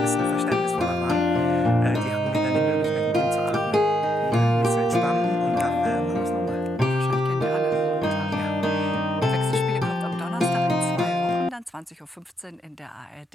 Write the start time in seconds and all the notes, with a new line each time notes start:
Already playing: A#2 D4 G4
0.19 F3
0.52 G4
0.78 F2 F4
1.09 D4
1.35 C3
1.65 A#2
1.95 G#2 D#4
2.26 C4
2.35 D#4
2.54 D#3
2.84 D#4
3.14 D#3 F4
3.54 G4
3.73 D#3 G#4
4.03 D#4
4.32 A#2 F4
4.64 G4
4.92 F3 F4
5.24 D4
5.54 F2 D4
5.85 A#3
6.15 F3
6.47 D4
6.79 C3 G4
7.12 G4
7.41 D#3 F4
7.72 C4
8.01 G2 D#4
8.32 D4
8.63 D#3 D#4
8.93 C4
9.22 C3 A4
9.53 A4
9.81 F3 G4
10.12 C4
10.40 C3 F4
10.70 D#4
10.98 F3 F4
11.29 C4